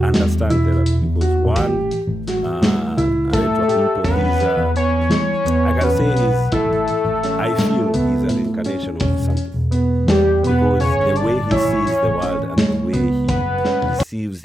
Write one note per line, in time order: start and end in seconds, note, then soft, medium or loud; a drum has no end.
0.00 0.11 E1 medium
0.00 0.19 F#4 medium
0.14 0.47 E2 medium
0.14 snare medium
0.14 closed hi-hat medium
0.49 0.99 E1 medium
0.49 0.90 E4 medium
0.49 closed hi-hat medium
0.86 closed hi-hat medium
1.02 1.52 E2 medium
1.21 1.41 F#4 medium
1.21 closed hi-hat medium
1.56 1.72 A1 medium
1.56 1.96 G4 medium
1.56 kick medium
1.56 closed hi-hat medium
1.72 1.90 A1 medium
1.91 closed hi-hat medium
2.07 2.41 A1 medium
2.27 2.68 F#4 medium
2.27 snare soft
2.27 closed hi-hat medium
2.61 2.95 A2 medium
2.61 snare medium
2.61 closed hi-hat medium
2.97 3.31 C#2 medium
2.97 3.37 E4 medium
2.97 closed hi-hat medium
3.33 3.66 A2 medium
3.33 4.00 A4 loud
3.33 4.00 E5 loud
3.33 kick loud
3.33 closed hi-hat medium
3.68 3.88 G4 medium
3.68 closed hi-hat medium
4.04 4.21 E2 medium
4.04 4.44 C#4 medium
4.04 4.71 B4 loud
4.04 4.71 F#5 loud
4.04 kick medium
4.04 closed hi-hat medium
4.21 4.38 E2 medium
4.40 closed hi-hat soft
4.57 5.07 E2 medium
4.75 5.15 B3 medium
4.75 5.85 C#5 loud
4.75 5.85 G#5 loud
4.75 closed hi-hat medium
5.10 5.43 E3 medium
5.10 snare medium
5.10 closed hi-hat medium
5.46 5.96 E2 medium
5.46 5.67 B3 medium
5.46 closed hi-hat soft
5.81 6.22 C#4 medium
5.81 6.53 B4 loud
5.81 6.53 F#5 loud
5.81 closed hi-hat medium
5.98 6.49 B1 medium
6.17 closed hi-hat medium
6.52 6.68 A1 medium
6.52 6.93 E4 medium
6.52 8.63 A4 medium
6.52 8.63 E5 medium
6.52 kick medium
6.52 closed hi-hat medium
6.69 6.86 A1 medium
6.88 closed hi-hat soft
7.04 7.38 A1 medium
7.23 7.64 C#4 medium
7.23 snare soft
7.23 closed hi-hat medium
7.58 7.92 A2 medium
7.58 snare medium
7.58 closed hi-hat medium
7.94 8.28 C#2 medium
7.94 8.34 B3 medium
7.94 closed hi-hat medium
8.29 8.63 A2 medium
8.29 closed hi-hat medium
8.65 8.86 C#4 medium
8.65 closed hi-hat soft
9.00 9.17 E1 medium
9.00 9.41 C#4 medium
9.00 kick medium
9.00 closed hi-hat medium
9.18 9.35 E1 medium
9.37 closed hi-hat medium
9.54 10.04 E1 medium
9.71 10.12 B3 medium
9.71 closed hi-hat soft
10.07 10.41 E2 medium
10.07 10.42 G4 medium
10.07 10.42 D5 medium
10.07 snare medium
10.07 closed hi-hat medium
10.43 10.93 E1 medium
10.43 10.63 B3 medium
10.43 10.79 B4 medium
10.43 10.79 F#5 medium
10.43 closed hi-hat medium
10.80 11.20 C#3 medium
10.80 11.18 C#5 loud
10.80 11.18 G#5 loud
10.80 closed hi-hat medium
10.97 11.47 G1 medium
11.16 11.53 D5 medium
11.16 11.53 A5 medium
11.16 closed hi-hat soft
11.51 11.67 A1 medium
11.51 11.91 E4 medium
11.51 12.94 C#5 loud
11.51 12.94 G#5 loud
11.51 kick medium
11.51 closed hi-hat medium
11.68 11.85 A1 medium
11.87 closed hi-hat soft
12.04 12.37 A1 medium
12.22 12.63 C#4 medium
12.22 closed hi-hat medium
12.56 12.90 A2 medium
12.56 snare medium
12.56 closed hi-hat medium
12.93 13.26 C#2 medium
12.93 13.33 B3 medium
12.93 closed hi-hat medium
13.28 13.62 F#1 medium
13.28 14.00 B4 medium
13.28 14.00 F#5 medium
13.28 kick medium
13.28 closed hi-hat medium
13.65 13.85 C#4 medium
13.65 snare soft
13.82 floor tom medium
13.99 14.03 E1 medium
13.99 14.03 C#5 medium
13.99 14.03 G#5 medium
13.99 kick loud
13.99 closed hi-hat medium
13.99 crash medium